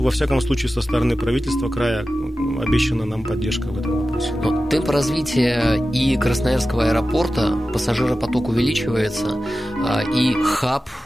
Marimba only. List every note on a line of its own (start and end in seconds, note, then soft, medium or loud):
0.30 0.66 F4 medium
0.89 1.07 D#4 medium
1.19 1.37 F4 medium
1.48 1.66 C#4 medium
1.78 1.96 F4 medium
2.07 2.25 D#4 medium
2.37 2.55 C#4 medium
2.67 3.02 D#4 medium
3.25 3.61 F4 medium
3.85 4.03 D#4 medium
4.13 4.32 F4 medium
4.43 4.61 D#4 medium
4.73 4.91 F#4 medium
5.03 5.21 D#4 medium
5.32 5.50 B3 medium
5.61 5.97 D#4 medium
6.21 6.57 F4 medium
6.80 6.98 D#4 medium
7.09 7.27 F4 medium
7.39 7.57 D#4 medium
7.68 7.87 F#4 medium
7.98 8.16 D#4 medium
8.28 8.46 B3 medium
8.57 8.93 F4 medium
9.17 9.35 D#4 medium
9.46 9.64 F#4 medium
9.76 9.94 C#4 medium
10.06 10.24 D#4 medium
10.35 10.53 D#4 medium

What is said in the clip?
во всяком случае, со стороны правительства края обещана нам поддержка в этом вопросе. Да. Но темп развития и Красноярского аэропорта, пассажиропоток увеличивается, а, и хаб